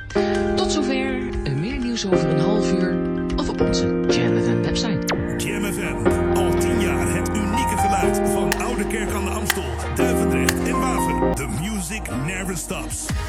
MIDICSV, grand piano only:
0, 0, Header, 1, 2, 480
1, 0, Start_track
1, 0, Tempo, 491803
1, 153, Time_signature, 4, 2, 24, 8
1, 11066, End_track
2, 0, Start_track
2, 0, Title_t, "Grand piano"
2, 0, Program_c, 0, 0
2, 149, Note_on_c, 0, 56, 74
2, 155, Note_on_c, 0, 65, 66
2, 159, Note_on_c, 0, 67, 78
2, 2033, Note_off_c, 0, 56, 0
2, 2036, Note_off_c, 0, 65, 0
2, 2038, Note_off_c, 0, 67, 0
2, 2069, Note_on_c, 0, 53, 74
2, 2071, Note_on_c, 0, 60, 67
2, 2075, Note_on_c, 0, 63, 68
2, 2079, Note_on_c, 0, 67, 82
2, 3482, Note_off_c, 0, 53, 0
2, 3484, Note_off_c, 0, 60, 0
2, 3486, Note_off_c, 0, 63, 0
2, 3487, Note_off_c, 0, 67, 0
2, 3511, Note_on_c, 0, 53, 54
2, 3513, Note_on_c, 0, 60, 49
2, 3515, Note_on_c, 0, 63, 53
2, 3516, Note_on_c, 0, 70, 59
2, 3976, Note_off_c, 0, 53, 0
2, 3991, Note_on_c, 0, 53, 77
2, 3993, Note_off_c, 0, 60, 0
2, 3994, Note_off_c, 0, 63, 0
2, 3994, Note_on_c, 0, 58, 66
2, 3995, Note_off_c, 0, 70, 0
2, 3997, Note_on_c, 0, 62, 68
2, 4000, Note_on_c, 0, 65, 81
2, 5874, Note_off_c, 0, 53, 0
2, 5875, Note_off_c, 0, 58, 0
2, 5877, Note_off_c, 0, 62, 0
2, 5878, Note_off_c, 0, 65, 0
2, 5910, Note_on_c, 0, 41, 77
2, 5914, Note_on_c, 0, 55, 65
2, 5917, Note_on_c, 0, 63, 66
2, 5920, Note_on_c, 0, 65, 83
2, 7353, Note_on_c, 0, 82, 71
2, 7576, Note_off_c, 0, 82, 0
2, 7594, Note_on_c, 0, 79, 70
2, 7793, Note_off_c, 0, 41, 0
2, 7795, Note_off_c, 0, 55, 0
2, 7797, Note_off_c, 0, 63, 0
2, 7798, Note_off_c, 0, 65, 0
2, 7817, Note_off_c, 0, 79, 0
2, 7830, Note_on_c, 0, 56, 75
2, 7833, Note_on_c, 0, 65, 68
2, 7838, Note_on_c, 0, 67, 79
2, 9713, Note_off_c, 0, 56, 0
2, 9715, Note_off_c, 0, 65, 0
2, 9718, Note_off_c, 0, 67, 0
2, 9748, Note_on_c, 0, 53, 75
2, 9750, Note_on_c, 0, 60, 68
2, 9754, Note_on_c, 0, 63, 66
2, 9757, Note_on_c, 0, 67, 79
2, 10473, Note_on_c, 0, 84, 66
2, 10696, Note_off_c, 0, 84, 0
2, 10710, Note_on_c, 0, 82, 74
2, 10927, Note_off_c, 0, 53, 0
2, 10928, Note_off_c, 0, 60, 0
2, 10930, Note_off_c, 0, 63, 0
2, 10931, Note_off_c, 0, 67, 0
2, 10948, Note_on_c, 0, 53, 56
2, 10949, Note_on_c, 0, 60, 54
2, 10951, Note_on_c, 0, 63, 55
2, 10952, Note_on_c, 0, 67, 63
2, 11047, Note_off_c, 0, 82, 0
2, 11066, Note_off_c, 0, 53, 0
2, 11066, Note_off_c, 0, 60, 0
2, 11066, Note_off_c, 0, 63, 0
2, 11066, Note_off_c, 0, 67, 0
2, 11066, End_track
0, 0, End_of_file